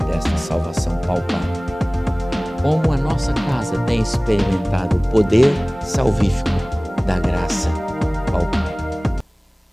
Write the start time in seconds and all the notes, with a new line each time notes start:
Already playing: F3 A#3 G4 D#5
0.00 D#2, kick, closed hi-hat
0.13 closed hi-hat
0.25 D#2, snare, closed hi-hat
0.39 closed hi-hat
0.51 D#2, closed hi-hat
0.64 closed hi-hat
0.77 F2 C4 A4 F5, kick, closed hi-hat
0.90 closed hi-hat
1.03 F2, closed hi-hat
1.16 F2, closed hi-hat
1.29 snare, closed hi-hat
1.42 F2, closed hi-hat
1.55 closed hi-hat
1.68 F3, closed hi-hat
1.81 kick, closed hi-hat
1.94 F2, closed hi-hat
2.06 F2, kick, closed hi-hat
2.20 closed hi-hat
2.32 F2, snare, closed hi-hat
2.46 closed hi-hat
2.58 F2, closed hi-hat
2.71 closed hi-hat
2.84 A#1 D4 A#4, kick, closed hi-hat
2.97 closed hi-hat
3.10 A#1, kick, closed hi-hat
3.23 A#1, closed hi-hat
3.36 snare, closed hi-hat
3.49 A#1, closed hi-hat
3.61 closed hi-hat
3.75 A#2, closed hi-hat
3.88 A#1, kick, closed hi-hat
4.01 closed hi-hat
4.13 A#1, kick, closed hi-hat
4.27 closed hi-hat
4.39 A#1, snare, closed hi-hat
4.52 closed hi-hat
4.65 G1, closed hi-hat
4.78 closed hi-hat
4.91 F1 C4 A4 F5, kick, closed hi-hat
5.04 closed hi-hat
5.17 F1, closed hi-hat
5.30 F1, closed hi-hat
5.43 snare, closed hi-hat
5.56 F1, closed hi-hat
5.68 closed hi-hat
5.81 F2, closed hi-hat
5.95 kick, closed hi-hat
6.07 F1, closed hi-hat
6.20 F1, kick, closed hi-hat
6.33 closed hi-hat
6.46 F1, snare, closed hi-hat
6.59 closed hi-hat
6.72 D#2 G3 D#4 A#4, closed hi-hat
6.85 closed hi-hat
6.98 D#2, kick, closed hi-hat
7.11 closed hi-hat
7.24 D#2, kick, closed hi-hat
7.37 D#2, closed hi-hat
7.50 snare, closed hi-hat
7.62 D#2, closed hi-hat
7.75 closed hi-hat
7.88 D#3, closed hi-hat
8.01 D#2, kick, closed hi-hat
8.14 closed hi-hat
8.27 D#2, kick, closed hi-hat
8.40 closed hi-hat
8.53 D#2, snare, closed hi-hat
8.66 closed hi-hat
8.79 D#2, closed hi-hat
8.92 closed hi-hat
9.05 F2 F3 C4 A4, kick, closed hi-hat
9.18 closed hi-hat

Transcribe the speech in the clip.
desta salvação palpável. Como a nossa casa tem experimentado o poder salvífico da graça palpável